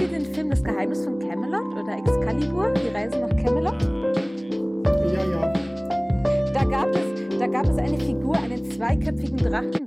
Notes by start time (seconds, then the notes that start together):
Already playing: D2 G3 C4 D4 F4 C5
0.20 shaker
0.34 closed hi-hat, shaker
0.52 C2, kick, shaker
0.65 G3 C4 D4 E4 B4
1.23 A5
1.37 B5
1.59 C6
1.73 A5
1.94 G5
2.06 C2 G3 C4 D4 E4 B4 D5, kick, shaker
2.29 shaker
2.41 closed hi-hat, shaker
2.64 C5
2.76 snare, tambourine, shaker
2.98 shaker
3.12 D5, closed hi-hat, shaker
3.31 D2, kick
3.46 B4, shaker
3.67 shaker
3.78 G3 C4 D4 E4 B4, kick, closed hi-hat, shaker
4.03 C5
4.14 snare, tambourine, shaker
4.37 shaker
4.49 G3 C4 D4 E4 A4, closed hi-hat, shaker
4.84 D2 G3 C4 D4 F4 C5 D5, kick, shaker
5.08 shaker
5.20 closed hi-hat, shaker
5.43 E5
5.55 snare, tambourine, shaker
5.76 shaker
5.90 F5, closed hi-hat, shaker
6.10 C2, kick
6.25 D5, shaker
6.46 shaker
6.58 G3 C4 D4 F4 A4, kick, closed hi-hat, shaker
6.83 C5
6.93 snare, tambourine, shaker
7.16 shaker
7.29 G3 C4 D4 F4 G4, closed hi-hat, shaker
7.63 C2 G3 C4 D4 E4 B4, kick, shaker
7.87 shaker
8.00 closed hi-hat, shaker
8.34 snare, tambourine, shaker
8.56 shaker
8.70 closed hi-hat, shaker
8.89 D2, kick
9.04 shaker
9.25 shaker
9.38 G3 C4 D4 E4 B4, kick, closed hi-hat, shaker
9.72 snare, tambourine, shaker